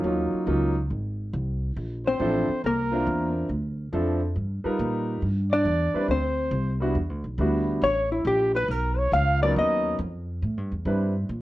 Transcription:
0.04 0.31 D#2 medium
0.04 0.45 F#3 medium
0.04 0.45 A#3 medium
0.04 0.46 C#4 medium
0.04 0.46 D#4 medium
0.04 0.47 F4 medium
0.33 muted upright bass stroke soft
0.47 0.89 C#2 medium
0.47 0.73 F#3 medium
0.47 0.73 A#3 medium
0.47 0.73 C#4 medium
0.47 0.74 D#4 medium
0.47 0.74 F4 medium
0.90 1.32 G#1 medium
1.33 1.75 C2 medium
1.76 2.19 A#1 medium
2.06 2.61 C4 medium
2.06 2.60 C5 medium
2.19 2.47 A1 medium
2.19 2.46 F3 medium
2.19 2.46 C4 medium
2.19 2.46 D4 medium
2.19 2.46 E4 medium
2.19 2.47 A4 medium
2.49 muted upright bass stroke soft
2.64 3.05 C2 medium
2.64 3.33 A#3 medium
2.64 3.32 A#4 medium
2.64 3.33 A#4 medium
2.91 3.47 C4 medium
2.91 3.47 D4 medium
2.91 3.47 E4 medium
2.91 3.47 F4 medium
2.91 3.48 A#4 medium
3.07 3.48 E2 medium
3.49 3.91 D2 medium
3.92 4.35 F2 medium
3.92 4.19 F3 medium
3.92 4.19 C4 medium
3.92 4.19 D4 medium
3.92 4.19 E4 medium
3.92 4.20 A4 medium
4.36 4.63 G2 medium
4.64 5.19 G3 medium
4.64 5.20 D#4 medium
4.64 5.20 F4 medium
4.64 5.20 A#4 medium
4.64 5.19 B4 medium
4.64 muted upright bass stroke soft
4.79 5.21 A#2 medium
5.22 5.64 G2 medium
5.51 6.06 D4 medium
5.51 6.05 D5 medium
5.51 6.06 D5 medium
5.65 5.92 E2 medium
5.94 6.07 G3 medium
5.94 6.08 C4 medium
5.94 6.08 D4 medium
5.94 6.08 E4 medium
5.94 6.08 B4 medium
5.94 muted upright bass stroke soft
6.08 6.51 D2 medium
6.08 6.78 C4 medium
6.08 6.77 C5 medium
6.08 6.78 C5 medium
6.51 6.94 C2 medium
6.80 6.94 G3 medium
6.80 6.94 B3 medium
6.80 6.94 D4 medium
6.80 6.95 E4 medium
6.80 6.95 F#4 medium
6.95 7.09 E2 medium
7.09 7.23 D2 medium
7.24 7.37 B1 medium
7.38 7.80 D2 medium
7.38 7.82 G3 medium
7.38 7.83 B3 medium
7.38 7.83 D4 medium
7.38 7.83 E4 medium
7.38 7.83 F#4 medium
7.82 8.24 A1 medium
7.82 8.10 C#5 medium
7.82 8.11 C#5 medium
8.12 8.26 E4 soft
8.12 8.25 E4 soft
8.25 8.67 A#1 medium
8.25 8.53 G4 medium
8.25 8.54 G4 medium
8.55 8.72 B4 medium
8.55 8.71 B4 medium
8.68 9.11 B1 medium
8.68 9.00 A#4 medium
8.68 8.98 A#4 medium
8.98 9.12 C#5 medium
9.12 9.54 C#2 medium
9.12 9.41 F5 medium
9.12 9.40 F5 medium
9.42 9.96 F#3 medium
9.42 9.97 B3 medium
9.42 9.97 C#4 medium
9.42 9.97 D#4 medium
9.42 9.97 A#4 medium
9.42 9.55 D5 medium
9.42 9.56 D5 medium
9.56 9.98 D#2 medium
9.56 9.97 D#5 medium
9.99 10.41 F2 medium
10.42 10.57 A2 medium
10.57 10.71 G2 medium
10.71 10.85 E2 medium
10.85 11.27 G2 medium
10.85 11.12 G3 medium
10.85 11.12 C4 medium
10.85 11.12 D4 medium
10.85 11.12 E4 medium
10.85 11.12 B4 medium
11.29 11.41 A#2 medium

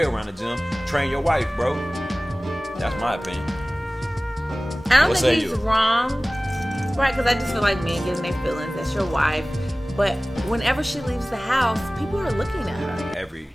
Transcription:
0.03 0.18 F2 medium
0.03 kick loud
0.03 shaker medium
0.23 shaker soft
0.39 1.29 C5 loud
0.57 1.08 F2 medium
0.57 shaker medium
0.72 kick loud
0.72 snare loud
0.72 shaker medium
0.92 mid tom medium
0.92 shaker soft
1.07 1.54 F1 medium
1.26 2.45 D5 loud
1.26 mid tom medium
1.26 shaker medium
1.41 kick loud
1.41 shaker medium
1.60 2.05 F2 medium
1.60 shaker soft
1.74 1.90 G3 medium
1.74 1.90 D4 medium
1.74 1.91 D#4 medium
1.74 1.91 A4 medium
1.93 2.40 G3 medium
1.93 2.41 D4 medium
1.93 2.41 D#4 medium
1.93 shaker medium
1.97 2.42 G4 loud
2.10 2.57 F2 medium
2.10 kick loud
2.10 snare medium
2.10 shaker medium
2.30 mid tom medium
2.30 shaker soft
2.43 2.75 G3 medium
2.43 2.75 D4 medium
2.43 2.76 D#4 medium
2.43 2.77 A4 medium
2.43 2.81 D5 loud
2.64 shaker medium
2.75 2.94 D2 medium
2.75 4.47 F#3 medium
2.75 4.48 C4 medium
2.75 kick loud
2.75 shaker medium
2.80 4.49 D#4 medium
2.80 4.50 A#4 medium
2.80 3.16 C5 loud
2.99 shaker soft
3.14 5.21 A#4 medium
3.33 3.82 D2 medium
3.33 shaker medium
3.48 kick loud
3.48 snare loud
3.48 shaker medium
3.68 mid tom medium
3.68 shaker soft
3.82 4.29 A1 medium
4.02 mid tom medium
4.02 shaker medium
4.17 kick loud
4.17 shaker medium
4.37 4.81 D2 medium
4.37 shaker soft
4.49 4.74 F#3 medium
4.49 4.74 C4 medium
4.49 4.75 D#4 medium
4.49 4.76 A#4 medium
4.71 shaker medium
4.86 5.33 D2 medium
4.86 kick loud
4.86 snare medium
4.86 shaker medium
5.04 5.16 F#3 medium
5.04 5.16 C4 medium
5.04 5.17 D#4 medium
5.04 5.18 A#4 loud
5.04 shaker soft
5.18 5.35 F#3 medium
5.18 5.35 C4 medium
5.18 5.36 D#4 medium
5.18 mid tom medium
5.22 5.37 C5 loud
5.40 shaker medium
5.50 5.57 D5 medium
5.55 5.70 G1 medium
5.55 7.94 F3 medium
5.55 7.94 A#3 medium
5.55 11.03 C4 medium
5.55 7.94 A4 medium
5.55 6.27 C5 loud
5.55 kick loud
5.55 shaker medium
5.74 shaker soft
6.09 6.60 G1 medium
6.09 shaker medium
6.24 6.96 G5 loud
6.24 kick loud
6.24 snare medium
6.24 shaker medium
6.44 mid tom soft
6.44 shaker soft
6.58 7.05 G2 medium
6.78 mid tom medium
6.78 shaker medium
6.93 7.66 F5 loud
6.93 kick loud
6.93 shaker medium
7.13 7.57 G1 medium
7.13 shaker soft
7.26 7.42 F3 medium
7.26 7.42 A#3 medium
7.26 7.43 C4 medium
7.26 7.43 A4 medium
7.45 7.92 F3 medium
7.45 7.92 A#3 medium
7.45 7.93 C4 medium
7.45 7.94 G4 loud
7.45 shaker medium
7.62 8.09 C2 medium
7.62 8.00 D5 medium
7.62 kick loud
7.62 snare medium
7.62 shaker medium
7.82 mid tom medium
7.82 shaker soft
7.95 13.14 C3 medium
7.95 8.26 D#3 medium
7.95 8.27 C4 medium
7.95 8.27 D4 medium
7.95 11.03 A#4 medium
7.95 8.28 A#4 medium
7.95 13.14 D5 medium
7.99 9.35 C5 medium
8.16 shaker medium
8.27 8.46 C2 medium
8.27 10.32 D#3 medium
8.27 10.34 C4 medium
8.27 kick loud
8.31 10.35 D4 medium
8.31 10.36 A#4 medium
8.31 shaker soft
8.51 shaker soft
8.85 9.34 C2 medium
8.85 shaker medium
9.00 kick loud
9.00 snare loud
9.00 shaker medium
9.19 mid tom medium
9.19 shaker soft
9.34 9.81 G1 medium
9.54 mid tom medium
9.54 shaker medium
9.69 kick medium
9.69 shaker medium
9.88 10.32 C2 medium
9.88 shaker soft
10.23 shaker medium
10.35 10.85 C2 medium
10.35 11.04 D#3 medium
10.35 11.04 C4 medium
10.35 11.05 D4 medium
10.35 11.06 A#4 medium
10.35 kick loud
10.35 snare medium
10.35 shaker medium
10.57 shaker soft
10.92 shaker medium
11.02 11.10 A4 medium
11.07 11.22 F2 medium
11.07 13.14 A3 medium
11.07 13.14 G4 medium
11.07 12.13 G4 medium
11.07 kick loud
11.07 shaker soft
11.26 shaker soft
11.61 12.12 F2 medium
11.61 shaker medium
11.76 kick loud
11.76 snare loud
11.76 shaker medium
11.96 mid tom medium
11.96 shaker soft
12.10 12.57 F1 medium
12.10 12.80 A4 medium
12.30 mid tom medium
12.30 shaker medium
12.45 kick medium
12.45 shaker medium
12.64 13.08 F2 medium
12.64 shaker soft
12.77 12.93 G3 medium
12.77 12.94 D4 medium
12.77 12.94 D#4 medium
12.77 13.14 A4 loud
12.81 12.95 A4 medium
12.97 13.14 G3 medium
12.97 13.14 D4 medium
12.97 13.14 D#4 medium
12.97 13.14 G4 loud
12.97 shaker medium

